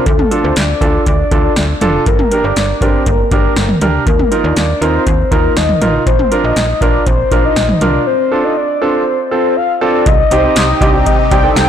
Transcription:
0.06 D2 A4, kick, closed hi-hat
0.19 mid tom
0.31 D4 F4 A4, closed hi-hat
0.44 D2 C5
0.56 D2 D5, snare, closed hi-hat
0.81 D2 D4 F4 A4, kick, closed hi-hat
1.06 D2 D5, kick, closed hi-hat
1.31 D2 D4 F4 A4, kick, closed hi-hat
1.56 D2, snare, closed hi-hat
1.81 F1 D4 F4 A4, closed hi-hat, mid tom
2.06 G1 A#4, kick, closed hi-hat
2.19 mid tom
2.31 D4 G4 A#4, closed hi-hat
2.44 G1 D5
2.56 G1, snare, closed hi-hat
2.81 G1 D4 G4 A#4 C5, kick, closed hi-hat
3.06 G1 A#4, kick, closed hi-hat
3.31 G1 D4 G4 A#4, kick, closed hi-hat
3.56 G1, snare, closed hi-hat
3.69 mid tom
3.81 D2 D4 G4 A#4, closed hi-hat, mid tom
4.07 D#2 A#4, kick, closed hi-hat
4.19 mid tom
4.31 D#4 F4 A#4, closed hi-hat
4.44 D#2 D5
4.56 D#2, snare, closed hi-hat
4.81 D#2 D#4 F4 A#4 C5, closed hi-hat
5.07 D#2, kick, closed hi-hat
5.31 D#2 D#4 F4 A#4, kick, closed hi-hat
5.57 D#2 D#5, snare, closed hi-hat
5.69 mid tom
5.81 A1 D#4 F4 A#4, closed hi-hat, mid tom
6.07 A#1 C5, kick, closed hi-hat
6.19 mid tom
6.31 D4 F4 A#4, closed hi-hat
6.44 A#1 D#5
6.56 A#1, snare, closed hi-hat
6.81 A#1 D4 F4 A#4 D5, kick, closed hi-hat
7.06 A#1 C5, kick, closed hi-hat
7.31 A#1 D4 F4 A#4, kick, closed hi-hat
7.44 D#5
7.56 A#1, snare, closed hi-hat
7.69 mid tom
7.81 C2 D4 F4 A#4 D5, closed hi-hat, mid tom
8.07 C5
8.31 D4 F4 A4
8.44 D#5
8.57 D5
8.81 D4 F4 A4 C5
9.31 C4 F4 A4 C5
9.56 F5
9.81 C4 F4 A4 D5
10.06 C2 C3 C4 D#4 G4 D#5, kick, closed hi-hat
10.31 C2 C4 D#4 G4 C5 D#5, closed hi-hat
10.44 C4 D#4 G4
10.56 C2, snare, closed hi-hat
10.81 C2 C4 D#4 G4 D5 D#5, kick, closed hi-hat
10.94 C4 D#4 G4
11.06 D#5, kick, closed hi-hat
11.31 C2 C4 D#4 G4 D5 G5, kick, closed hi-hat
11.44 C4 D#4 A4
11.56 C2 G5, snare, closed hi-hat

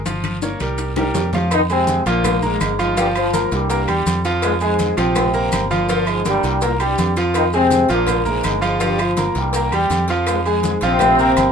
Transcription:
Already playing: G1
0.06 F3 F4 F5, high bongo, high conga, high timbale, long guiro, maracas
0.24 high bongo, high conga, high timbale, claves, maracas
0.42 A#3 A#4 C#5, high bongo, short guiro, maracas
0.60 C2 G3 G4 A#4, high conga, high timbale, short guiro, maracas
0.78 high bongo, high timbale, long guiro, maracas
0.96 G3 G4 A#4, high bongo, low conga, high timbale, claves, maracas
1.14 F2, low bongo, low conga, low timbale, short guiro, maracas
1.33 F3 F4 F5, low bongo, low conga, low timbale, short guiro, maracas
1.51 D#3 D#4, cowbell, high conga, low agogo, long guiro, claves, maracas
1.69 C3 G#3 C4 G#4 G#5, high conga, low agogo, maracas
1.87 cowbell, high conga, short guiro, maracas
2.06 A#1 A#2 F3 A#3 F4 F5, cowbell, high conga, low agogo, short guiro, maracas
2.24 cowbell, high conga, low conga, low agogo, long guiro, claves, maracas
2.42 G#2 G#3 A#3 A#4 A#5, high conga, low conga, maracas
2.61 G1 G#2 G#3, cowbell, high conga, low agogo, short guiro, claves, maracas
2.79 G#2 F3 G#3 F4 F5, low agogo, short guiro, maracas
2.97 G2 F3 G3 F4 F5, cowbell, high conga, long guiro, maracas
3.15 F3 F4, high conga, low agogo, claves, maracas
3.33 A#3 A#4 A#5, cowbell, high conga, low agogo, short guiro, maracas
3.52 C2 G2 G3, cowbell, high conga, short guiro, maracas
3.70 A#3 A#4 A#5, cowbell, low agogo, long guiro, maracas
3.88 E2 G3 G4 G5, high conga, low agogo, claves, maracas
4.06 F2, cowbell, high conga, low agogo, short guiro, maracas
4.25 F3 F4 F5, cowbell, short guiro, maracas
4.42 G#2 G#3, cowbell, high conga, low agogo, long guiro, claves, maracas
4.61 G#2 G#3 G#4 G#5, high conga, low agogo, maracas
4.79 cowbell, high conga, short guiro, maracas
4.97 A#1 C3 F3 C4 F4 F5, cowbell, high conga, low agogo, short guiro, maracas
5.16 cowbell, high conga, low conga, low agogo, long guiro, claves, maracas
5.34 A#3 A#4 A#5, high conga, maracas
5.52 G1, cowbell, high conga, low agogo, short guiro, claves, maracas
5.71 A#2 F3 A#3 F4 F5, high conga, low agogo, short guiro, maracas
5.89 A#2 F3 A#3 F4 F5, cowbell, high conga, long guiro, maracas
6.07 G#2 G#3, high conga, low agogo, claves, maracas
6.25 G2 G3 A#3 A#4 A#5, cowbell, high conga, low agogo, short guiro, maracas
6.43 C2, cowbell, high conga, short guiro, maracas
6.61 A#2 A#3 A#4 A#5, cowbell, high conga, low agogo, long guiro, maracas
6.80 G2 G3 G4 G5, high conga, low agogo, claves, maracas
6.98 F2, cowbell, high conga, low agogo, short guiro, maracas
7.16 F3 F4 F5, cowbell, short guiro, maracas
7.34 D#3 D#4, cowbell, high conga, low agogo, long guiro, claves, maracas
7.53 C3 G#3 C4 G#4 G#5, high conga, low agogo, maracas
7.71 cowbell, high conga, short guiro, maracas
7.89 A#1 A#2 F3 A#3 F4 F5, cowbell, high conga, low agogo, short guiro, maracas
8.07 cowbell, high conga, low conga, low agogo, long guiro, claves, maracas
8.25 G#2 G#3 A#3 A#4 A#5, high conga, low conga, maracas
8.43 G1 G#2 G#3, cowbell, high conga, low agogo, short guiro, claves, maracas
8.61 G#2 F3 G#3 F4 F5, low agogo, short guiro, maracas
8.80 G2 F3 G3 F4 F5, cowbell, high conga, long guiro, maracas
8.99 F3 F4, high conga, low agogo, claves, maracas
9.17 A#3 A#4 A#5, cowbell, high conga, low agogo, short guiro, maracas
9.35 C2 G2 G3, cowbell, high conga, short guiro, maracas
9.53 A#3 A#4 A#5, cowbell, high conga, low agogo, long guiro, maracas
9.72 E2 G3 G4 G5, high conga, low agogo, claves, maracas
9.90 F2, cowbell, high conga, low agogo, short guiro, maracas
10.08 F3 F4 F5, cowbell, short guiro, maracas
10.27 G#2 G#3, cowbell, high conga, low agogo, long guiro, claves, maracas
10.46 G#2 G#3 G#4 G#5, high conga, low agogo, maracas
10.63 cowbell, high conga, short guiro, maracas
10.81 A#1 C3 F3 C4 F4 F5, cowbell, high conga, low agogo, short guiro, maracas
10.99 cowbell, high conga, low conga, low agogo, long guiro, claves, maracas
11.19 A#3 A#4 A#5, high conga, maracas
11.36 G1, cowbell, high conga, low agogo, short guiro, claves, maracas

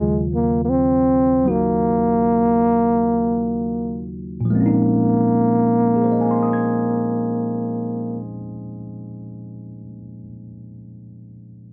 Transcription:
Already playing: D#2 C#3 D#3 F#3 G#3 F4
0.34 A#3
0.65 A#3
0.69 C4
1.45 F#3 A#3 D#4 F#4
1.51 A#3
4.41 A#2
4.45 F3
4.50 G#3 A#3
4.55 C4
4.60 C#4
4.66 D#4
5.96 G#4
6.04 C5
6.12 D#5
6.21 G#5
6.31 C6
6.43 D#6
6.53 G#6

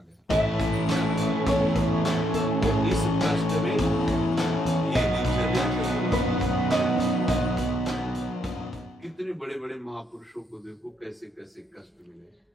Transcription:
0.30 A1 A2 E3 A3 C#4 E4 A4 E5 G#5 C#6, kick, closed hi-hat
0.60 A3 C#4 A4, kick, closed hi-hat
0.88 E3 A3 C#4 A4, snare, closed hi-hat
1.09 D#5
1.17 E3, closed hi-hat
1.46 E2 A2 E3 A3 C#4 A4 C#5, kick, closed hi-hat
1.76 C#4 B4, kick, closed hi-hat
2.05 E3 A3 C#4 A4, snare, closed hi-hat
2.33 E2 C#4 A4, closed hi-hat
2.62 A1 A2 E3 A3 C#4 A4, kick, closed hi-hat
2.66 G#4
2.91 A3 C#4 A4, kick, closed hi-hat
3.20 E3 A3 C#4 A4, snare, closed hi-hat
3.49 E3, closed hi-hat
3.78 E2 A2 E3 A3 C#4 A4, kick, closed hi-hat
4.07 C#4, kick, closed hi-hat
4.37 E3 A3 C#4 A4, snare, closed hi-hat
4.65 E2 C#4, closed hi-hat
4.94 B1 B2 D#3 F#3 B3 B4 D#5 F#5 D#6, kick, closed hi-hat
4.98 D#4 F#4
5.25 B3 D#4 F#4, kick, closed hi-hat
5.54 F#3 B3 D#4 F#4, snare, closed hi-hat
5.83 F#3, closed hi-hat
6.12 F#2 B2 F#3 B3 D#4 F#4 B4, kick, closed hi-hat
6.40 D#4, kick, closed hi-hat
6.70 F#3 B3 D#4 F#4 D#5, snare, closed hi-hat
6.98 F#2 D#4, closed hi-hat
7.28 B1 B2 F#3 B3 D#4 F#4 D#5, kick, closed hi-hat
7.57 B3 D#4 F#4, kick, closed hi-hat
7.86 F#3 B3 D#4 F#4, snare, closed hi-hat
8.15 F#3, closed hi-hat
8.43 F#2 B2 F#3 B3 D#4 F#4, kick, closed hi-hat
8.73 D#4, kick, closed hi-hat
9.02 F#3 B3 D#4 F#4, snare, closed hi-hat
9.31 F#2 D#4, closed hi-hat

